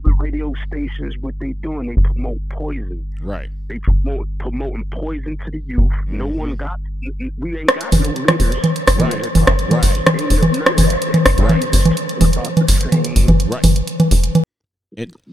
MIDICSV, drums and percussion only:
0, 0, Header, 1, 2, 480
1, 0, Start_track
1, 0, Tempo, 476190
1, 66, Time_signature, 4, 2, 24, 8
1, 14553, End_track
2, 0, Start_track
2, 0, Title_t, "Drums"
2, 7746, Note_on_c, 9, 37, 49
2, 7746, Note_on_c, 9, 42, 58
2, 7847, Note_off_c, 9, 37, 0
2, 7847, Note_off_c, 9, 42, 0
2, 7870, Note_on_c, 9, 42, 56
2, 7971, Note_off_c, 9, 42, 0
2, 7986, Note_on_c, 9, 46, 96
2, 7986, Note_on_c, 9, 64, 91
2, 8087, Note_off_c, 9, 46, 0
2, 8087, Note_off_c, 9, 64, 0
2, 8110, Note_on_c, 9, 42, 53
2, 8210, Note_off_c, 9, 42, 0
2, 8226, Note_on_c, 9, 42, 57
2, 8327, Note_off_c, 9, 42, 0
2, 8350, Note_on_c, 9, 37, 49
2, 8350, Note_on_c, 9, 42, 55
2, 8350, Note_on_c, 9, 64, 90
2, 8450, Note_off_c, 9, 37, 0
2, 8450, Note_off_c, 9, 42, 0
2, 8450, Note_off_c, 9, 64, 0
2, 8466, Note_on_c, 9, 46, 98
2, 8567, Note_off_c, 9, 46, 0
2, 8589, Note_on_c, 9, 42, 59
2, 8690, Note_off_c, 9, 42, 0
2, 8706, Note_on_c, 9, 42, 57
2, 8706, Note_on_c, 9, 64, 88
2, 8807, Note_off_c, 9, 42, 0
2, 8807, Note_off_c, 9, 64, 0
2, 8829, Note_on_c, 9, 42, 56
2, 8930, Note_off_c, 9, 42, 0
2, 8946, Note_on_c, 9, 37, 47
2, 8946, Note_on_c, 9, 46, 102
2, 9047, Note_off_c, 9, 37, 0
2, 9047, Note_off_c, 9, 46, 0
2, 9069, Note_on_c, 9, 42, 58
2, 9069, Note_on_c, 9, 64, 88
2, 9170, Note_off_c, 9, 42, 0
2, 9170, Note_off_c, 9, 64, 0
2, 9186, Note_on_c, 9, 42, 57
2, 9287, Note_off_c, 9, 42, 0
2, 9309, Note_on_c, 9, 42, 56
2, 9410, Note_off_c, 9, 42, 0
2, 9426, Note_on_c, 9, 46, 102
2, 9426, Note_on_c, 9, 64, 89
2, 9527, Note_off_c, 9, 46, 0
2, 9527, Note_off_c, 9, 64, 0
2, 9549, Note_on_c, 9, 37, 48
2, 9549, Note_on_c, 9, 42, 55
2, 9650, Note_off_c, 9, 37, 0
2, 9650, Note_off_c, 9, 42, 0
2, 9666, Note_on_c, 9, 42, 58
2, 9766, Note_off_c, 9, 42, 0
2, 9789, Note_on_c, 9, 42, 59
2, 9789, Note_on_c, 9, 64, 85
2, 9890, Note_off_c, 9, 42, 0
2, 9890, Note_off_c, 9, 64, 0
2, 9905, Note_on_c, 9, 46, 107
2, 10006, Note_off_c, 9, 46, 0
2, 10029, Note_on_c, 9, 42, 60
2, 10130, Note_off_c, 9, 42, 0
2, 10146, Note_on_c, 9, 37, 51
2, 10146, Note_on_c, 9, 42, 58
2, 10146, Note_on_c, 9, 64, 92
2, 10246, Note_off_c, 9, 37, 0
2, 10246, Note_off_c, 9, 42, 0
2, 10246, Note_off_c, 9, 64, 0
2, 10269, Note_on_c, 9, 42, 55
2, 10370, Note_off_c, 9, 42, 0
2, 10386, Note_on_c, 9, 46, 107
2, 10487, Note_off_c, 9, 46, 0
2, 10509, Note_on_c, 9, 42, 61
2, 10509, Note_on_c, 9, 64, 98
2, 10610, Note_off_c, 9, 42, 0
2, 10610, Note_off_c, 9, 64, 0
2, 10626, Note_on_c, 9, 42, 56
2, 10727, Note_off_c, 9, 42, 0
2, 10749, Note_on_c, 9, 37, 49
2, 10749, Note_on_c, 9, 42, 56
2, 10850, Note_off_c, 9, 37, 0
2, 10850, Note_off_c, 9, 42, 0
2, 10866, Note_on_c, 9, 46, 110
2, 10866, Note_on_c, 9, 64, 92
2, 10966, Note_off_c, 9, 46, 0
2, 10966, Note_off_c, 9, 64, 0
2, 10989, Note_on_c, 9, 42, 58
2, 11090, Note_off_c, 9, 42, 0
2, 11106, Note_on_c, 9, 42, 60
2, 11207, Note_off_c, 9, 42, 0
2, 11229, Note_on_c, 9, 42, 61
2, 11229, Note_on_c, 9, 64, 92
2, 11330, Note_off_c, 9, 42, 0
2, 11330, Note_off_c, 9, 64, 0
2, 11346, Note_on_c, 9, 37, 47
2, 11346, Note_on_c, 9, 46, 106
2, 11447, Note_off_c, 9, 37, 0
2, 11447, Note_off_c, 9, 46, 0
2, 11469, Note_on_c, 9, 42, 56
2, 11570, Note_off_c, 9, 42, 0
2, 11586, Note_on_c, 9, 42, 54
2, 11586, Note_on_c, 9, 64, 85
2, 11687, Note_off_c, 9, 42, 0
2, 11687, Note_off_c, 9, 64, 0
2, 11710, Note_on_c, 9, 42, 56
2, 11811, Note_off_c, 9, 42, 0
2, 11826, Note_on_c, 9, 46, 106
2, 11927, Note_off_c, 9, 46, 0
2, 11950, Note_on_c, 9, 42, 59
2, 11950, Note_on_c, 9, 64, 89
2, 12050, Note_off_c, 9, 42, 0
2, 12050, Note_off_c, 9, 64, 0
2, 12066, Note_on_c, 9, 42, 60
2, 12167, Note_off_c, 9, 42, 0
2, 12190, Note_on_c, 9, 42, 58
2, 12290, Note_off_c, 9, 42, 0
2, 12306, Note_on_c, 9, 46, 109
2, 12306, Note_on_c, 9, 64, 90
2, 12407, Note_off_c, 9, 46, 0
2, 12407, Note_off_c, 9, 64, 0
2, 12430, Note_on_c, 9, 42, 63
2, 12530, Note_off_c, 9, 42, 0
2, 12546, Note_on_c, 9, 42, 57
2, 12647, Note_off_c, 9, 42, 0
2, 12670, Note_on_c, 9, 42, 58
2, 12670, Note_on_c, 9, 64, 88
2, 12770, Note_off_c, 9, 42, 0
2, 12770, Note_off_c, 9, 64, 0
2, 12786, Note_on_c, 9, 46, 117
2, 12887, Note_off_c, 9, 46, 0
2, 12910, Note_on_c, 9, 42, 60
2, 13010, Note_off_c, 9, 42, 0
2, 13026, Note_on_c, 9, 42, 59
2, 13026, Note_on_c, 9, 64, 86
2, 13127, Note_off_c, 9, 42, 0
2, 13127, Note_off_c, 9, 64, 0
2, 13149, Note_on_c, 9, 42, 60
2, 13250, Note_off_c, 9, 42, 0
2, 13266, Note_on_c, 9, 46, 110
2, 13366, Note_off_c, 9, 46, 0
2, 13389, Note_on_c, 9, 42, 56
2, 13389, Note_on_c, 9, 64, 87
2, 13490, Note_off_c, 9, 42, 0
2, 13490, Note_off_c, 9, 64, 0
2, 13506, Note_on_c, 9, 42, 59
2, 13607, Note_off_c, 9, 42, 0
2, 13629, Note_on_c, 9, 42, 52
2, 13730, Note_off_c, 9, 42, 0
2, 13746, Note_on_c, 9, 46, 111
2, 13746, Note_on_c, 9, 64, 93
2, 13846, Note_off_c, 9, 46, 0
2, 13846, Note_off_c, 9, 64, 0
2, 13869, Note_on_c, 9, 42, 57
2, 13970, Note_off_c, 9, 42, 0
2, 13986, Note_on_c, 9, 42, 58
2, 14087, Note_off_c, 9, 42, 0
2, 14110, Note_on_c, 9, 42, 57
2, 14110, Note_on_c, 9, 64, 89
2, 14210, Note_off_c, 9, 42, 0
2, 14210, Note_off_c, 9, 64, 0
2, 14226, Note_on_c, 9, 46, 112
2, 14326, Note_off_c, 9, 46, 0
2, 14349, Note_on_c, 9, 42, 61
2, 14450, Note_off_c, 9, 42, 0
2, 14466, Note_on_c, 9, 42, 55
2, 14466, Note_on_c, 9, 64, 90
2, 14553, Note_off_c, 9, 42, 0
2, 14553, Note_off_c, 9, 64, 0
2, 14553, End_track
0, 0, End_of_file